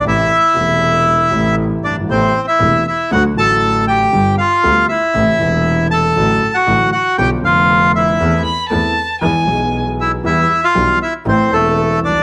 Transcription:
<<
  \new Staff \with { instrumentName = "Violin" } { \time 4/4 \key a \minor \tempo 4 = 118 r1 | r1 | r1 | r1 |
r8 b''8 a''4 gis''4~ gis''16 r8. | r1 | }
  \new Staff \with { instrumentName = "Bandoneon" } { \time 4/4 \key a \minor <e' e''>2. r8 <d' d''>8 | <c' c''>8. <e' e''>8. <e' e''>8 <fis' fis''>8 <a' a''>4 <g' g''>8~ | <g' g''>8 <f' f''>4 <e' e''>2 <a' a''>8~ | <a' a''>8. <fis' fis''>8. <fis' fis''>8 <g' g''>8 <f' f''>4 <e' e''>8~ |
<e' e''>8 r2. <e' e''>8 | <e' e''>8. <f' f''>8. <e' e''>8 <c' c''>8 <a a'>4 <d' d''>8 | }
  \new Staff \with { instrumentName = "Grand piano" } { \clef bass \time 4/4 \key a \minor << { <a,, a, c e a e'>8 r8 <e,, e, c e a e'>4. <a,, a, c e a e'>4. | <a,, a, c a b e'>8 r8 <e,, e, c a b e'>8 r8 <d, d fis a fis'>8 <a,, a, d fis a fis'>4. | <g,, g, d g b g'>8 r8 <d, d g b g'>8 r8 <a,, a, c e a e'>8 <e,, e, c e a e'>4. | <a,, a, d fis a fis'>8 r8 <a,, a, d fis a fis'>8 r8 <b,, b, d f b f'>8 <f,, f, d f b f'>4. |
<e, e a c' a'>8 r8 <e, e a c' a'>8 r8 <e, e gis b gis'>8 <b,, b, e gis b gis'>4. | <e, e g b g'>8 r8 <b,, b, e g b g'>8 r8 <a,, a, e a c' a'>8 <e,, e, e a c' a'>4. | } \\ { r2. r8 r32 fis,,32 g,,32 gis,,32 | r1 | r1 | r1 |
r1 | r2. r8 r32 b,,32 c,32 r32 | } >> }
  \new Staff \with { instrumentName = "Double bass" } { \clef bass \time 4/4 \key a \minor a,,8 r8 e,,4. a,,4 g,,8 | a,,8 r8 e,,8 r8 d,8 a,,4. | g,,8 r8 d,8 r8 a,,8 e,,4. | a,,8 r8 a,,8 r8 b,,8 f,,4. |
e,8 r8 e,8 r8 e,8 b,,4. | e,8 r8 b,,8 r8 a,,8 e,,4 c,8 | }
>>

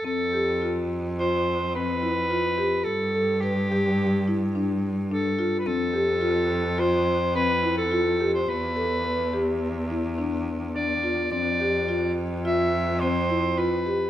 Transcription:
<<
  \new Staff \with { instrumentName = "Soprano saxophone" } { \time 5/4 \key f \lydian \tempo 4 = 106 a'4. r8 c''4 b'2 | a'4 g'2 r4 a'8.~ a'32 b'32 | a'2 c''4 b'8. a'4 c''16 | b'2 r2 d''4 |
d''4. r8 e''4 c''4 b'4 | }
  \new Staff \with { instrumentName = "Marimba" } { \time 5/4 \key f \lydian c'8 g'8 f'4 f'4 c'8 e'8 f'8 g'8~ | g'8 a'8 b'8 g'4 e'8 d'4 d'8 f'8 | c'8 g'8 f'4 f'4 c'8 e'8 f'8 g'8~ | g'8 a'8 b'8 g'4 e'8 d'4 d'8 f'8 |
c'8 g'8 f'4 f'4 c'8 e'8 f'8 g'8 | }
  \new Staff \with { instrumentName = "Cello" } { \clef bass \time 5/4 \key f \lydian f,1~ f,4 | g,1~ g,4 | f,1~ f,4 | e,1~ e,4 |
f,1~ f,4 | }
>>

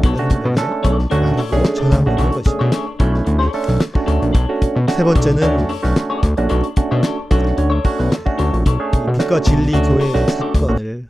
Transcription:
<<
  \new Staff \with { instrumentName = "Clean electric guitar" } { \time 4/4 \key b \dorian \tempo 4 = 111 <d' a' cis''>8 r4 <d' a' d''>16 r16 <d' a' cis''>16 r16 <d' a' cis''>16 r8 <d' a' d''>16 r8 | <d' a' cis''>16 r8 <d' a' cis''>16 <d' a' cis''>16 r16 <d' a' cis''>16 r8 <d' a' cis''>16 r4 <d' a' cis''>16 r16 | <d' a' cis''>8 r4 <d' a' d''>16 r16 <d' a' cis''>16 r16 <d' a' cis''>16 r8 <d' a' d''>16 r8 | <d' a' cis''>16 r8 <d' a' cis''>16 <d' a' cis''>16 r16 <d' a' cis''>16 r8 <d' a' cis''>16 r4 <d' a' cis''>16 r16 |
<d' a' cis''>8 r4 <d' a' d''>16 r16 <d' a' cis''>16 r16 <d' a' cis''>16 r8 <d' a' d''>16 r8 | }
  \new Staff \with { instrumentName = "Tine electric piano" } { \time 4/4 \key b \dorian << { r1 | r1 | r1 | r4. d''8 cis''8. b'16 a'4 |
r1 | } \\ { r16 <a cis' d' fis'>8 r16 <a cis' d' a'>8. r16 <a cis' d' fis'>8 r16 <a cis' d' gis'>8. r16 <a cis' d' fis'>16~ | <a cis' d' fis'>16 r16 <a cis' d' gis'>8. r16 <a cis' d' e'>8. r16 <a cis' d' a'>8 r16 <a cis' d' fis'>8. | r16 <a cis' d' fis'>8 r16 <a cis' d' fis'>8. r16 <a cis' d' fis'>8 r16 <a cis' d' fis'>8. r16 <a cis' d' fis'>16~ | <a cis' d' fis'>16 r16 <a cis' d' fis'>8. r16 <a cis' d' fis'>8. r16 <a cis' d' fis'>8 r16 <a cis' d' fis'>8. |
r16 <a cis' d' gis'>8 r16 <a cis' d' fis'>8. r16 <a cis' d' fis'>8 r16 <a cis' d' fis'>8. r16 <a cis' d' fis'>16 | } >> }
  \new Staff \with { instrumentName = "Analog synth bass" } { \clef bass \time 4/4 \key b \dorian b,,16 r16 b,16 b,16 r8 b,,8 d,8 r16 b,,16 r8 d,16 ais,,16 | b,,16 r16 b,16 b,16 r8 b,,8 d,8 r16 b,,16 r8 d,16 ais,,16 | b,,16 r16 b,16 b,16 r8 b,,8 d,8 r16 b,,16 r8 d,16 ais,,16 | b,,16 r16 b,16 b,16 r8 b,,8 d,8 r16 b,,16 r8 d,16 ais,,16 |
b,,16 r16 b,16 b,16 r8 b,,8 d,8 r16 b,,16 r8 d,16 ais,,16 | }
  \new DrumStaff \with { instrumentName = "Drums" } \drummode { \time 4/4 <hh bd>16 hh16 <hh bd>8 <hh sn>8 <hh bd>16 sn16 hh16 sn16 hho16 sn16 <hh sn>16 sn16 <hh bd sn>8 | hh16 hh16 <hh bd>8 <hh sn>8 <hh bd>16 sn16 hh16 sn16 hho16 sn16 <hh sn>16 bd16 hh16 hh16 | <hh bd>8 <hh bd>8 <hh sn>8 <hh bd>16 sn16 hh16 sn16 hho16 sn16 <hh sn>8 <hh bd sn>16 hh16 | hh16 hh16 <hh bd>8 <hh sn>8 <hh bd>16 sn16 hh8 <hho bd>16 sn16 <hh sn>16 bd16 hh16 hh16 |
<hh bd>8 <hh bd>8 <hh sn>8 <hh bd>16 sn16 hh16 sn16 hho16 sn16 <hh sn>8 <hh bd sn>8 | }
>>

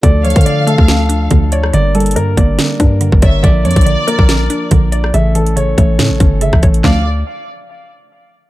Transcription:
<<
  \new Staff \with { instrumentName = "Violin section" } { \time 4/4 \key d \minor \tempo 4 = 141 r8 f''2~ f''8 r4 | r2. r8 e''8 | r8 d''2~ d''8 r4 | r1 |
d''8 r2. r8 | }
  \new Staff \with { instrumentName = "Grand piano" } { \time 4/4 \key d \minor d''8 cis''8 d''8 a'2 cis''8 | d''8 a'8 bes'8 d''2 cis''8 | d''8 cis''8 d''8 bes'2 d''8 | e''8 a'8 cis''8 cis''4. e''8 r8 |
f''8 r2. r8 | }
  \new Staff \with { instrumentName = "Pipe organ" } { \time 4/4 \key d \minor <a d' a'>1 | <bes d' bes'>1~ | <bes d' bes'>1 | <a cis' a'>1 |
<f a d' a'>8 r2. r8 | }
  \new Staff \with { instrumentName = "Pipe organ" } { \clef bass \time 4/4 \key d \minor f1 | g1 | f1 | e1 |
r1 | }
  \new Staff \with { instrumentName = "Synth pluck" } { \clef bass \time 4/4 \key d \minor d8 f8 d8 a8 d8 d'8 d8 d''8 | d8 g8 d8 bes8 d8 d'8 d8 d''8 | d8 f8 d8 bes8 d8 d'8 d8 d''8 | cis8 e8 cis8 a8 cis8 cis'8 cis8 cis''8 |
<d f a d'>8 r2. r8 | }
  \new Staff \with { instrumentName = "808-style bass" } { \clef bass \time 4/4 \key d \minor d,8. d4 d,4~ d,16 d,4 | g,,4 g,8 g,,8 r8 g,8. g,,16 g,,8 | bes,,8 f,16 bes,,8 r8 bes,,8. r8 bes,,4 | a,,4. a,,8 a,16 a,,16 g,,8. a,,16 a,,8 |
d,4 r2. | }
  \new DrumStaff \with { instrumentName = "Drums" } \drummode { \time 4/4 <hh bd>8 hh32 hh32 <hh bd>32 hh32 hh8 hh16 bd16 <hh sn>8 hh8 <hh bd>8 hh16 ss16 | hh8 hh32 hh32 hh32 hh32 hh8 <hh bd>8 <hh sn>8 <hh bd>8 hh16 bd16 <hh bd>8 | <hh bd>8 hh32 hh32 <hh bd>32 hh32 hh8 hh16 bd16 <hh sn>8 hh8 <hh bd>8 hh16 ss16 | hh8 hh16 hh16 hh8 <hh bd>8 <hh sn>8 <hh bd>8 hh16 <bd ss>16 <hh hho bd>16 hh16 |
<hc bd sn>4 r4 r4 r4 | }
>>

